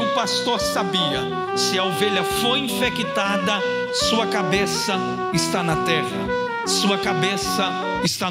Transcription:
0.01 clarinet C#5, trumpet C#5
0.05 snare
0.18 trumpet B4, clarinet B4
0.23 tuba B1, snare
0.44 trumpet B4, clarinet B4, snare
0.57 trumpet D5, clarinet D5, kick
0.61 tuba F#2
0.71 snare
0.76 trumpet G4, clarinet G4
0.90 trumpet F#4, clarinet F#4, snare
0.98 euphonium F#3, french horn D4, snare
1.06 snare
1.11 trumpet G4, clarinet G4, kick
1.15 tuba E2
1.25 snare
1.31 trumpet F#4, clarinet F#4
1.36 snare
1.47 trumpet G4, clarinet G4
1.53 tuba B1, snare
1.75 trumpet F#4, clarinet F#4, snare
1.88 trumpet G4, clarinet G4
1.92 tuba G2, snare
2.14 snare
2.31 tuba D2, kick
2.41 snare
2.50 snare
2.58 snare
2.66 euphonium G3, french horn B3, snare
2.75 snare
2.80 trumpet B4
2.84 tuba E2, clarinet B4, kick
2.95 snare
3.03 trumpet C#5, clarinet C#5, snare
3.11 trumpet B4 C#5, clarinet C#5
3.20 clarinet D5, trumpet D5
3.25 tuba F#2, snare
3.40 trumpet C#5, clarinet C#5
3.48 snare
3.58 trumpet B4, clarinet B4
3.64 tuba B1, snare
3.85 trumpet B4, clarinet B4, snare
4.00 tuba F#2, trumpet D5, clarinet D5, kick
4.12 snare
4.20 trumpet G4, clarinet G4, snare
4.31 snare
4.37 euphonium F#3, french horn D4, clarinet F#4, trumpet F#4, snare
4.48 snare
4.52 tuba E2, trumpet G4, kick
4.56 clarinet G4
4.68 snare
4.75 trumpet A#4, clarinet A#4, snare
4.86 snare
4.94 tuba B1, clarinet F#4, trumpet F#4, snare
5.06 snare
5.17 clarinet F#4, trumpet F#4, snare
5.33 tuba E2, trumpet E4, clarinet E4, kick, snare
5.46 snare
5.53 clarinet G4, trumpet G4, snare
5.65 snare
5.72 tuba B1, clarinet F#4, trumpet F#4, kick
5.84 snare
5.93 snare
6.02 snare
6.09 euphonium G3, french horn B3, clarinet E4, trumpet E4, snare
6.20 snare
6.25 tuba B1, trumpet B4, clarinet B4, kick
6.37 snare
6.47 clarinet A#4, trumpet A#4, snare
6.56 snare
6.64 tuba F#2, clarinet F#4, trumpet F#4, snare
6.70 clarinet G4, trumpet G4
6.76 clarinet F#4, trumpet F#4
6.86 trumpet G4, clarinet G4, snare
6.94 snare
7.02 tuba B1, clarinet F#4, trumpet F#4, kick, snare
7.14 snare
7.25 clarinet G4, snare
7.29 trumpet G4
7.35 snare
7.42 tuba F#2, trumpet F#4, clarinet F#4, kick
7.54 snare
7.65 snare
7.72 snare
7.80 euphonium F#3, french horn D4, trumpet A#4, clarinet A#4, snare
7.88 snare
7.95 tuba B1, clarinet B4, kick
8.00 trumpet B4

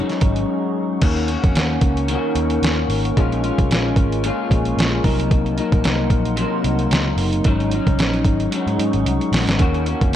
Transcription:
Already playing: clean electric guitar G#2 F#3, ambient pad D#4 G#4 F#5 C#6
0.00 clean electric guitar C#4 D#4
0.09 snare, closed hi-hat
0.21 picked electric bass G#1, kick, closed hi-hat
0.36 closed hi-hat
1.01 picked electric bass D#2, clean electric guitar D#3 A#3 C#4 F#4, ambient pad D#4 A#4 F#5 C#6, kick, closed hi-hat, crash
1.17 closed hi-hat
1.28 clean electric guitar A#3 C#4 F#4, closed hi-hat
1.44 picked electric bass F2, kick, closed hi-hat
1.55 picked electric bass D#2, snare, closed hi-hat
1.81 picked electric bass C#2, kick, closed hi-hat
1.97 closed hi-hat
2.08 clean electric guitar D#3 A#3, closed hi-hat
2.13 clean electric guitar C#4 F#4
2.35 picked electric bass D#2, closed hi-hat
2.50 closed hi-hat
2.62 picked electric bass D#2, snare, closed hi-hat
2.88 picked electric bass G#1, open hi-hat
3.05 closed hi-hat
3.17 picked electric bass A#1, clean electric guitar A#2 G#3 C#4 F4, ambient pad F4 G#5, kick, closed hi-hat
3.32 closed hi-hat
3.43 clean electric guitar G#3 C#4 F4, closed hi-hat
3.58 picked electric bass C2, kick, closed hi-hat
3.70 picked electric bass A#1, snare, closed hi-hat
3.96 picked electric bass G#1, kick, closed hi-hat
4.12 closed hi-hat
4.24 clean electric guitar A#2 G#3 C#4 F4, closed hi-hat
4.51 picked electric bass A#1, kick, closed hi-hat
4.65 closed hi-hat
4.77 picked electric bass A#1, snare, closed hi-hat
5.04 picked electric bass C2, clean electric guitar C3 F#3 A#3 D#4, ambient pad D#4 F#5 C6, kick, open hi-hat
5.20 closed hi-hat
5.31 kick, closed hi-hat
5.46 closed hi-hat
5.58 clean electric guitar F#3 A#3 D#4, closed hi-hat
5.72 picked electric bass A#1, kick, closed hi-hat
5.84 picked electric bass C2, snare, closed hi-hat
6.10 picked electric bass A#1, kick, closed hi-hat
6.25 closed hi-hat
6.37 clean electric guitar C3 F#3, closed hi-hat
6.41 clean electric guitar A#3 D#4
6.64 picked electric bass C2, closed hi-hat
6.79 closed hi-hat
6.91 picked electric bass C#2, snare, closed hi-hat
7.17 picked electric bass F#1, open hi-hat
7.33 closed hi-hat
7.44 picked electric bass G#1, clean electric guitar G#2 F#3 C#4 D#4, ambient pad G#4 F#5 C#6, kick, closed hi-hat
7.60 closed hi-hat
7.71 clean electric guitar C#4 D#4, closed hi-hat
7.76 clean electric guitar F#3
7.87 picked electric bass C2, kick, closed hi-hat
7.99 picked electric bass A#1, snare, closed hi-hat
8.13 closed hi-hat
8.24 picked electric bass G#1, kick, closed hi-hat
8.40 closed hi-hat
8.51 clean electric guitar G#2 F#3, closed hi-hat
8.56 clean electric guitar C#4 D#4
8.67 picked electric bass G#2, closed hi-hat
8.79 picked electric bass G#2, closed hi-hat
8.93 picked electric bass G#1, closed hi-hat
9.05 picked electric bass C2, closed hi-hat
9.21 closed hi-hat
9.32 picked electric bass A#1, snare, open hi-hat
9.47 picked electric bass G#1, snare, closed hi-hat
9.59 picked electric bass D#2, clean electric guitar D#3 A#3 C#4 F#4, ambient pad A#4, kick, closed hi-hat
9.74 closed hi-hat
9.86 clean electric guitar A#3 C#4 F#4, closed hi-hat
10.01 picked electric bass F2, kick, closed hi-hat

